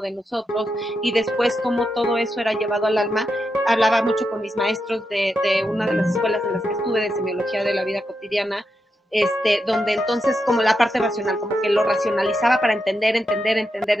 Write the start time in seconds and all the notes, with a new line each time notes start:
0.49 G#4
0.57 G#4
0.67 G#4
0.74 G#4
0.82 G#4
0.89 G#4
0.96 G#4
1.05 G#4
1.13 G#4
1.28 C5
1.34 C5
1.45 C5
1.50 C5
1.59 C5
1.64 C5
1.78 A#4
2.04 G#4
2.54 G#4
2.61 G#4
2.68 G#4
2.77 G#4
2.83 G#4
2.92 G#4
2.98 G#4
3.06 G#4
3.12 G#4
3.28 C5
3.55 C#5
3.80 C#5
4.07 A4
4.58 A#4
5.36 C#5
5.87 C5
6.15 A#4
6.22 A#4
6.29 A#4
6.36 A#4
6.44 A#4
6.50 A#4
6.64 G#4
6.72 G#4
6.79 G#4
6.89 G#4
6.95 G#4
7.03 G#4
7.10 G#4
7.16 G#4
7.24 G#4
7.40 C5
7.66 C5
9.22 C#5
9.73 F5
9.98 D#5
10.24 C#5
10.49 A#4
11.00 G#4
11.25 G#4
11.51 A4
11.76 C#5
11.85 C#5
11.90 C#5
11.98 C#5
12.06 C#5
12.12 C#5
12.26 D#5
12.34 D#5
12.40 D#5
12.47 D#5
12.54 D#5
12.62 D#5
13.28 D#5